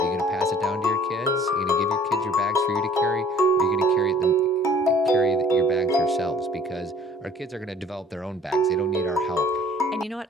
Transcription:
0.00 A4 C#5 A5
0.20 G#5
0.41 A4 C#5 A5
0.63 B5
0.84 F4 C#6
1.26 G#4 C#5 F6
1.48 D6
1.69 G#4 C#5 C#6
1.91 A5
2.12 F4 B5
2.34 C#6
2.55 G#4 C#5 B5
2.75 A5
2.96 G#4 C#5 G#5
3.39 F#4 C#6
3.60 B5
3.81 F#4 C#5 A5
4.23 F#4 C#5
4.65 D4 G#5
4.86 E5
5.08 F#4 B4 F#5
5.50 F#4 B4
5.89 C#4 G#4 C#5
5.94 F5
8.52 F#4 A5
8.95 A4 C#5
9.16 B5
9.37 A4 C#5 C#6
9.80 C#4 B5

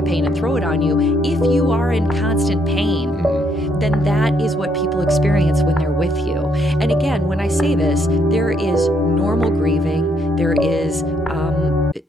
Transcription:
Already playing: E2 E3 D4 E4 G4 D5 G5
0.27 finger snap
1.18 E5
1.41 B4
1.87 open hi-hat
2.10 finger snap
3.02 D2 D3 D4 F#4 C#5 F#5
3.25 C#5
3.93 finger snap
5.07 D5
5.77 finger snap
6.68 E2 E3 D4 E4 G4 D5 G5
6.90 D5
7.60 finger snap
8.74 B4
9.20 open hi-hat
9.43 finger snap
10.35 D2 D3 D4 F#4 C#5 F#5
10.58 C#5
11.26 finger snap

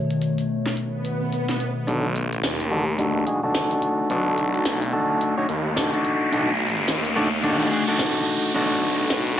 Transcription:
Already playing: B2 D#3 A3 D4 D#4 F#4 A4 C#5
0.11 closed hi-hat
0.22 closed hi-hat
0.38 closed hi-hat
0.66 snare
0.77 closed hi-hat, swell
1.05 closed hi-hat
1.33 closed hi-hat
1.49 snare, closed hi-hat
1.60 closed hi-hat
1.87 B1 A3 D4 D#4 F#4 A4, closed hi-hat, riser
2.16 closed hi-hat
2.33 closed hi-hat
2.43 D#2, snare, closed hi-hat
2.60 closed hi-hat
2.71 D4 D#4 F#4 A4
2.99 D4 D#4 F#4 A4, closed hi-hat
3.26 D4 D#4 F#4 G#4, closed hi-hat
3.43 D4 D#4 F#4 A4
3.55 snare, closed hi-hat
3.71 closed hi-hat
3.82 closed hi-hat
4.10 B1 D4 D#4 F#4 A4, closed hi-hat
4.38 closed hi-hat
4.54 closed hi-hat
4.65 B1, snare, closed hi-hat
4.82 closed hi-hat
4.93 D4 D#4 F#4 A4
5.21 closed hi-hat
5.38 D4 D#4 F#4 C#5
5.49 D#2, closed hi-hat
5.76 D4 D#4 F#4 A4, snare, closed hi-hat
5.93 D4 D#4 F#4 A4, closed hi-hat
6.05 closed hi-hat
6.32 B1 D4 D#4 F#4 A4, closed hi-hat
6.69 closed hi-hat
6.77 closed hi-hat
6.88 D#2, snare, closed hi-hat
7.05 closed hi-hat
7.16 D4 D#4 F#4 A4
7.43 D4 D#4 F#4 A4, closed hi-hat
7.71 D4 D#4 F#4 G#4, closed hi-hat
7.88 D4 D#4 F#4 A4
7.99 snare, closed hi-hat
8.16 closed hi-hat
8.27 closed hi-hat
8.54 B1 D4 D#4 F#4 A4, closed hi-hat
8.77 closed hi-hat
8.99 closed hi-hat
9.10 B1, snare, closed hi-hat
9.27 closed hi-hat

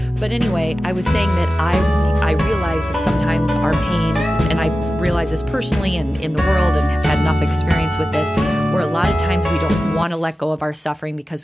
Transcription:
Already playing: B1 B2 G#4 B4 E5
0.16 snare
0.28 snare
0.40 E3 G#3 B3 E4, snare, hi-hat pedal
0.82 snare
0.95 snare
1.06 E2 B3 E4 G#4 B4 E5, kick, snare, crash
1.28 snare
1.49 snare
1.72 D2 E3 G#3 B3 E4 G#4 D5, kick, snare, hi-hat pedal
2.15 snare
2.39 C#2 F#2 E4 C#5, kick, snare
2.61 snare
2.82 snare
2.94 D4 B4
3.06 B1 G#2, kick, snare, hi-hat pedal
3.48 D4 B4, snare
3.72 A1 A2 G#3 A3 C#4 E4 B4 C#5 E5, kick, snare
3.93 A3, snare
3.99 C#5
4.15 G#4 E5, snare
4.38 C#2 E3 B3 C#4 E4, kick, snare, hi-hat pedal
4.80 C#4 E4, snare
5.05 B1 B2, kick, snare
5.27 snare
5.47 muted fingered electric bass stroke, snare
5.72 C#2 C#3, kick, snare, hi-hat pedal
6.13 muted fingered electric bass stroke, snare
6.38 D2 D3 A3 D4 F#4 C#5 D5, kick, snare
6.59 D5, snare
6.80 snare
7.04 E2 D3 A3 D4 F#4 A4 F#5, kick, snare, hi-hat pedal
7.46 snare
7.71 F#2 A2 A4 F#5, kick, snare
7.91 snare
8.12 G#4 E5, snare
8.37 A2 D3 A3 D4 F#4 D5, kick, snare, hi-hat pedal
8.78 F#4, snare
9.03 E2 E4 G#4 A4 B4 E5 F#5, kick, snare
9.24 G#4, snare
9.30 E5
9.45 E4 C#5, snare
9.69 G#2 E3 G#3 B3 E4, kick, snare, hi-hat pedal

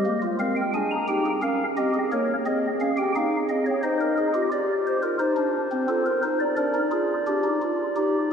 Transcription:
Already playing: D#5
0.06 A#3
0.22 F4
0.40 C4 A#4 F5
0.56 G5
0.74 D4 G#4 G#5
0.91 A#5
1.08 D#4 G4 G5
1.26 G#4
1.42 C#4 A#4 F5
1.77 C4 G4 D#5
1.94 G#4
2.12 A#3 A#4 C#5
2.46 C4 G#4 D#5
2.80 C#4 F5
2.97 G4 G5
3.16 D#4 G#4 F5
3.49 C4 D#5
3.66 C#5
3.83 D#4 C5 D#5
4.01 A#4
4.18 G#4
4.34 F4 G4
4.52 G4 D5
4.87 C5
5.03 F4 A#4
5.20 D#4 C5
5.37 D4
5.72 C4
5.88 F4 A4
6.06 A#4
6.23 D#4 C5
6.40 D5
6.57 D4 A#4 D5
6.74 D#4
6.91 F4 G#4
7.27 D4 G4
7.44 D#4
7.62 F4
7.96 D#4 G4

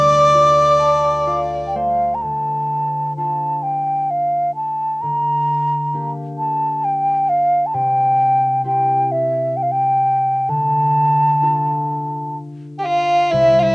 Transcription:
Already playing: D2 D3 A3 E4 G4 D5 D6
0.34 F4
0.79 A4 A5
1.04 G5
1.27 F4 F5
1.67 G5
1.75 A3 C5 F5
2.14 A#5
2.22 D3 A5
3.17 D4 F4 A5
3.63 G5
4.10 F5
4.55 A5
5.01 D3 A#5
5.94 A#3 D4 G4
6.38 A5
6.84 G5
7.29 F5
7.66 A5
7.74 C3 G5
8.64 C4 E4 G4 G5
9.12 E5
9.57 G5
9.63 F5
9.72 G5
10.49 D3 A5
11.41 D4 F4 A4
12.78 G4 G5
12.84 F4 F5
13.30 C2 C3 E4 E5
13.59 E4 F4 E5 F5

